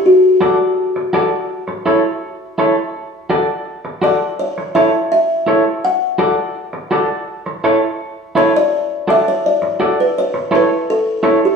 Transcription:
<<
  \new Staff \with { instrumentName = "Kalimba" } { \time 4/4 \key d \major \tempo 4 = 83 fis'2.~ fis'8 r8 | r4. d''8 cis''8 e''8 e''4 | fis''2. r8 cis''16 d''16~ | d''8 e''16 cis''16 d''8. b'16 cis''8 b'8 a'8. g'16 | }
  \new Staff \with { instrumentName = "Clean electric guitar" } { \time 4/4 \key d \major r8 <fis' a' d''>8 r8 <fis' a' d''>8 r8 <e' a' cis''>8 r8 <e' a' cis''>8 | r8 <fis' a' d''>8 r8 <fis' a' d''>8 r8 <e' a' cis''>8 r8 <e' a' cis''>8 | r8 <fis' a' d''>8 r8 <fis' a' d''>8 r8 <e' a' cis''>8 r8 <e' a' cis''>8 | r8 <fis' a' d''>8 r8 <fis' a' d''>8 r8 <e' a' cis''>8 r8 <e' a' cis''>8 | }
>>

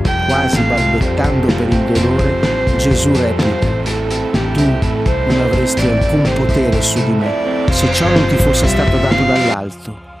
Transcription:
<<
  \new Staff \with { instrumentName = "Violin" } { \time 4/4 \key f \major \tempo 4 = 126 g''4 f''4 c''4 r8 c''8~ | c''2. c''4 | a'4 g'4 a'8 c''4. | d''4 c''4. r8 d''4 |
c''2 e''4 f''4 | }
  \new Staff \with { instrumentName = "Clean electric guitar" } { \time 4/4 \key f \major f8 c'8 a'8 f'8 g8 a'8 f'8 c'8 | f8 c'8 a'8 f'8 g8 a'8 f'8 a,8 | a,8 c'8 g'16 a'16 e'8 a8 a'8 d'16 e'16 c'8 | a,8 c'8 g'16 a'16 e'8 a8 a'8 e'8 c'8 |
<f f'>8 c'8 f'8 c'8 g8 f'8 c'8 g8 | }
  \new Staff \with { instrumentName = "Overdriven electric guitar" } { \time 4/4 \key f \major <f g c' g' a'>8 <c' g' a'>8 <g c' g' a'>8 <c' g' a'>8 <f g c' g' a'>8 <c' g' a'>8 <g c' g' a'>8 <c' g' a'>8 | <f g c' g' a'>8 <c' g' a'>8 <g c' g' a'>8 <c' g' a'>8 <f g c' g' a'>8 <c' g' a'>8 <g c' g' a'>8 <a c' e' a'>8 | <a, e a c' e' a'>8 <a c' e' a'>8 <a c' e' a'>8 <a c' e' a'>8 <a, e a c' e' a'>8 <a c' e' a'>8 <a c' e' a'>8 <a c' e' a'>8 | <a, e a c' e' a'>8 <a c' e' a'>8 <a c' e' a'>8 <a c' e' a'>8 <a, e a c' e' a'>8 <a c' e' a'>8 <a c' e' a'>8 <a c' e' a'>8 |
<f g c' f' c''>8 <c' f' c''>8 <f g c' f' c''>8 <c' f' c''>8 <g c' f' c''>8 <c' f' c''>8 <f g c' f' c''>8 <c' f' c''>8 | }
  \new Staff \with { instrumentName = "Picked electric bass" } { \clef bass \time 4/4 \key f \major f,,4 a,,8 c,8 f,8 f,,4 r8 | f,,4 a,,8 c,8 f,8 f,4 a,,8~ | a,,4 a,,8 c,8 a,8 c,4 r8 | a,,4 a,,8 c,8 a,8 c8 r4 |
f,,8. g,,8. bes,,8 c,8 g,,4 r8 | }
  \new DrumStaff \with { instrumentName = "Drums" } \drummode { \time 4/4 <hh bd>8 hh8 <hh sn>8 hh8 <hh bd>8 <hh bd>8 <hh sn>8 <hh bd>8 | hh8 <hh bd>8 <hh sn>8 <hh bd>8 <hh bd>8 hh8 <hh sn>8 <hh bd>8 | hh8 hh8 <hh sn>8 hh8 <hh bd>8 <hh bd>8 <hh sn>8 <hh bd>8 | hh8 <hh bd>8 <hh sn>8 <hh bd>8 <hh bd>8 hh8 r4 |
<cymc bd>8 cymr8 <cymr sn>8 <bd cymr>8 <bd cymr>8 <bd cymr>8 <cymr sn>8 <hho cymr>8 | }
>>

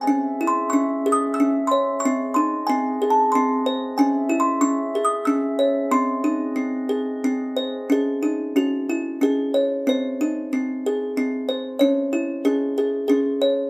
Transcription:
<<
  \new Staff \with { instrumentName = "Glass harmonica" } { \time 3/4 \key cis \minor \tempo 4 = 92 << { <cis' e''>2. | <bis dis''>2. | <cis' e''>2. | <bis dis''>2. |
r2. | r2. | r2. | } \\ { gis'2.~ | gis'2.~ | gis'2.~ | gis'2. |
r2. | r2. | r2. | } >> }
  \new Staff \with { instrumentName = "Music box" } { \time 3/4 \key cis \minor << { \tuplet 3/2 { gis''4 bis''8 cis'''4 dis'''8 } e'''8 bis''8 | cis'''8 bis''8 \tuplet 3/2 { gis''4 a''8 } bis''8. r16 | \tuplet 3/2 { gis''4 bis''8 cis'''4 dis'''8 } e'''4 | bis''2 r4 |
gis'4 fis'4 gis'4 | bis'2 r4 | cis''4 gis'4 gis'4 | } \\ { cis'8 e'8 cis'8 gis'8 cis'8 cis''8 | bis8 dis'8 bis8 gis'8 bis8 bis'8 | cis'8 e'8 cis'8 gis'8 cis'8 cis''8 | bis8 dis'8 bis8 gis'8 bis8 bis'8 |
cis'8 dis'8 cis'8 e'8 cis'8 cis''8 | bis8 dis'8 bis8 gis'8 bis8 bis'8 | cis'8 e'8 cis'8 gis'8 cis'8 cis''8 | } >> }
>>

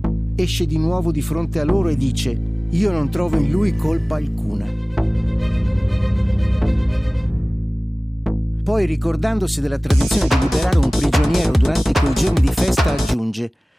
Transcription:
<<
  \new Staff \with { instrumentName = "Analog synth bass" } { \clef bass \time 4/4 \key g \mixolydian \tempo 4 = 146 a,,1 | a,,1 | a,,1 | a,,1 |
a,,1 | a,,1 | r16 a,,16 a,,16 a,,16 r16 b,,16 b,,16 b,,16 r16 a,,16 a,,16 a,,16 r16 a,,16 a,,16 a,,16 | r16 a,,16 a,,16 a,,16 r16 a,,16 a,,16 a,,16 r16 b,,16 b,,16 b,,16 r16 a,,16 a,,16 a,,16 | }
  \new DrumStaff \with { instrumentName = "Drums" } \drummode { \time 4/4 r4 r4 r4 r4 | r4 r4 r4 r4 | r4 r4 r4 r4 | r4 r4 r4 r4 |
r4 r4 r4 r4 | r4 r4 r4 r4 | <cymc hh bd>16 hh16 hho16 hh16 <hc hh bd>16 hh16 hho16 hh16 <hh bd>16 hh16 hho16 hh16 <hc hh bd>16 hh16 hho16 hh16 | <hh bd>16 hh16 hho16 hh16 <hc hh bd>16 hh16 hho16 hh16 <hh bd>16 hh16 hho16 hh16 <hc hh bd>16 hh16 hho16 hh16 | }
>>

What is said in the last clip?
Esce di nuovo di fronte a loro e dice: Io non trovo in lui colpa alcuna. Poi, ricordandosi della tradizione di liberare un prigioniero durante quei giorni di festa, aggiunge